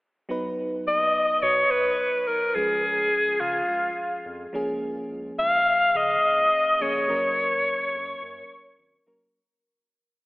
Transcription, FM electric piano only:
0.29 F#3 B3 D#4 B4
2.55 F3 G#3 C#4 G#4
4.53 F3 A#3 C#4 G#4
6.80 F3 A#3 C#4 G#4
7.08 F#3 A#3 C#4 A#4
9.07 F#3 A#3 C#4 A#4

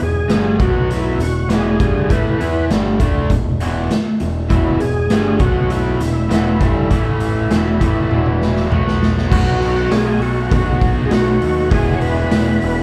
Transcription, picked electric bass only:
0.00 E1
0.30 G1
0.59 B1
1.18 E1
1.48 E1
1.80 G1
2.10 A1
2.39 E2
2.71 G1
3.00 D2
3.30 E1
3.61 E1
4.21 E1
4.51 E1
4.81 E1
5.11 G1
5.39 B1
6.01 E1
6.30 E1
6.61 G1
6.91 A1
7.51 E1
7.81 A1
8.11 E1
8.71 B1
9.31 B1
9.60 B1
9.90 B1
10.19 B1
10.52 B1
11.11 B1
11.41 D#2
11.71 E1
12.01 E1
12.31 E1
12.63 E1

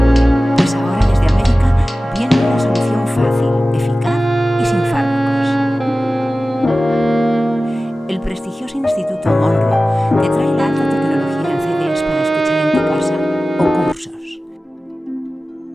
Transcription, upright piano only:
Already playing: A#2 A#3 C#4 G#4 C5
2.30 A#2 A#3 C#4 G#4 C#5
2.41 D#5
3.16 A#2 C#3 A#3
3.21 G#4 C5
6.63 D#3 A#3 F4
6.68 G4 C#5
8.84 D#5
9.25 A2 E3 G4 B4 C#5 E5
9.55 E5
9.71 G5
10.11 D#3 F#3 D#4 G#4
10.16 A#4 C#5
12.73 E3 F#3 C#4 G#4 A#4
13.59 F3 C4 D#4
13.64 F#4 A4

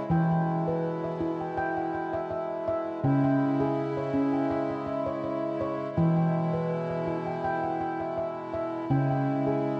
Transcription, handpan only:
Already playing: C#5
0.10 E3 E4 G5
0.31 G5
0.68 B4
1.04 E5
1.21 E4
1.41 G5
1.57 G5
1.77 F#5
1.94 G5
2.13 E5
2.31 E5
2.68 E5
3.04 C#3 C#4 G5
3.24 G5
3.60 G#4
3.97 C#5
4.14 C#4
4.33 G5
4.51 E5
4.70 D#5
4.86 E5
5.06 C#5
5.24 C#5
5.61 C#5
5.97 E3 E4 G5
6.17 G5
6.53 B4
6.90 E5
7.07 E4
7.27 G5
7.44 G5
7.64 F#5
7.81 G5
8.00 E5
8.18 E5
8.54 E5
8.90 C#3 C#4 G5
9.10 G5
9.47 G#4

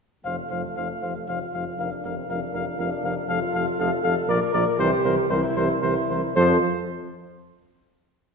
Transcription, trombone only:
0.25 F3
0.51 F3
0.77 F3
1.03 F3
1.28 F3
1.53 F3
1.78 F3
2.04 F3
2.29 F3
2.53 F3
2.78 F3
3.03 F3
3.28 F3
3.53 F3
3.78 F3
4.04 F3
4.28 F3
4.54 F3
4.79 E3
5.05 E3
5.30 E3
5.57 E3
5.83 E3
6.10 E3
6.36 F3

